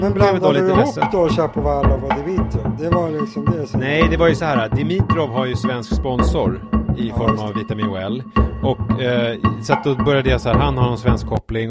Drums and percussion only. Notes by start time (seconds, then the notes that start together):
0.09 taiko low-mid, taiko high
0.20 taiko low-mid, taiko high, high woodblock
0.37 taiko high
0.48 taiko high
0.65 taiko high
0.74 taiko low-mid, taiko high, high woodblock
0.91 taiko high
1.02 taiko rim, taiko high, high woodblock
1.29 taiko low-mid, taiko high, high woodblock
1.46 taiko high
1.56 taiko, taiko high
1.73 taiko high
1.83 taiko, taiko low-mid, taiko mid, taiko high, high woodblock
2.00 taiko high
2.10 taiko rim, taiko high
2.27 taiko high
2.37 taiko, taiko low-mid, taiko mid, taiko high, high woodblock
2.54 taiko low-mid, taiko mid, taiko high
2.65 taiko low-mid, taiko mid, taiko high
2.82 taiko high
2.91 taiko low-mid, taiko mid, taiko high, high woodblock
3.09 taiko high
3.19 taiko high, high woodblock
3.37 taiko high
3.47 taiko low-mid, taiko mid, taiko high, high woodblock
3.63 taiko high
3.74 taiko low-mid, taiko mid, taiko high
3.90 taiko high
4.01 taiko, taiko high, high woodblock
4.18 taiko high
4.28 taiko low-mid, taiko high
4.45 taiko high
4.56 taiko high, high woodblock
4.72 taiko low-mid, taiko high
4.82 taiko high
4.99 taiko low-mid
5.09 taiko low-mid, taiko high, high woodblock
5.26 taiko high
5.37 taiko high, high woodblock
5.53 taiko low-mid
5.64 taiko high, high woodblock
5.80 taiko high
5.91 taiko, taiko high
6.07 taiko high
6.19 taiko, taiko high, high woodblock
6.35 taiko high
6.46 taiko mid, taiko high
6.63 taiko high
6.73 taiko, taiko high, high woodblock
6.89 taiko mid, taiko high
7.00 taiko high
7.17 taiko mid, taiko high
7.27 taiko mid, taiko high, high woodblock
7.44 taiko high
7.55 taiko high, high woodblock
7.70 taiko mid
7.82 taiko high, high woodblock
7.98 taiko high
8.09 taiko high
8.26 taiko high
8.36 taiko, taiko low-mid, taiko high, high woodblock
8.53 taiko high
8.63 taiko low-mid, taiko high
8.79 taiko low-mid, taiko high
8.89 taiko low-mid, taiko high, high woodblock
9.06 taiko high
9.16 taiko high
9.33 taiko high
9.44 taiko low-mid, taiko high, high woodblock
9.61 taiko high
9.71 taiko rim, taiko high, high woodblock
9.99 taiko low-mid, taiko high, high woodblock
10.15 taiko high
10.26 taiko, taiko high
10.43 taiko high
10.53 taiko, taiko low-mid, taiko mid, taiko high, high woodblock
10.70 taiko high
10.80 taiko low-mid, taiko mid, taiko high
10.97 taiko high
11.07 taiko, taiko low-mid, taiko mid, taiko high, high woodblock
11.24 taiko high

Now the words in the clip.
Men blandade du ihop ledsen. då Chapovalov och Dimitrov? Det var liksom det som Nej, var... det var ju så här. Dimitrov har ju svensk sponsor i ja, form av Vitamin Well. Och eh, så att då började jag så här, han har en svensk koppling